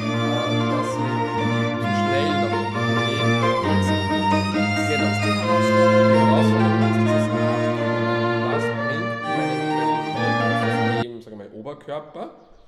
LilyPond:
<<
  \new Staff \with { instrumentName = "Violin" } { \time 4/4 \key bes \major \tempo 4 = 132 d'''4. c'''8 bes''4 d'''8 r8 | \key ees \major f''4. bes''8 d'''4. c'''8 | bes''4. ees'''8 f'''4. ees'''8 | c'''4. bes''8 a''8 g''8 f''8 ees''8 |
ees''4 d''2 r4 | g''4 bes''8 g''8 aes''8 f''8 g''8. f''16 | }
  \new Staff \with { instrumentName = "Violin" } { \time 4/4 \key bes \major d''4. c''8 bes'4 d''8 r8 | \key ees \major f'4. bes'8 d''4. c''8 | bes'4. ees''8 f''4. ees''8 | c''4. bes'8 a'8 g'8 f'8 ees'8 |
ees'4 d'2 r4 | g'16 ees'16 g'16 ees'16 g'16 ees'16 g'16 ees'16 ces'16 d'16 ces'16 d'16 ces'16 d'16 ces'16 d'16 | }
  \new Staff \with { instrumentName = "Viola" } { \time 4/4 \key bes \major d'16 f'16 d'16 f'16 d'16 f'16 d'16 f'16 d'16 f'16 d'16 f'16 d'16 f'16 d'16 f'16 | \key ees \major f'8 f'8 f'8 f'8 f'8 f'8 f'8 f'8 | ees'8 ees'8 ees'8 ees'8 ees'8 ees'8 ees'8 ees'8 | f'2 f'4 f'4 |
f'4 f'4. bes'8 d''4 | r2 d''4 bes'4 | }
  \new Staff \with { instrumentName = "Cello" } { \clef bass \time 4/4 \key bes \major bes,4 bes,4 bes,4 bes,4 | \key ees \major aes,4 aes,4 bes,4 bes,4 | g,4 g,4 aes,4 aes,4 | a,1 |
bes,2.~ bes,8 r8 | ees2 bes,2 | }
>>